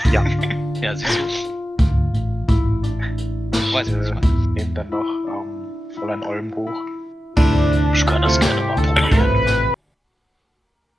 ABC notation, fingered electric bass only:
X:1
M:7/8
L:1/8
Q:1/4=86
K:Ddor
V:1 name="Fingered electric bass" clef=bass
D,4 z D,, A,,, | A,,,4 A,,, E,,2 | z6 z | D,,4 D,, A,,,2 |]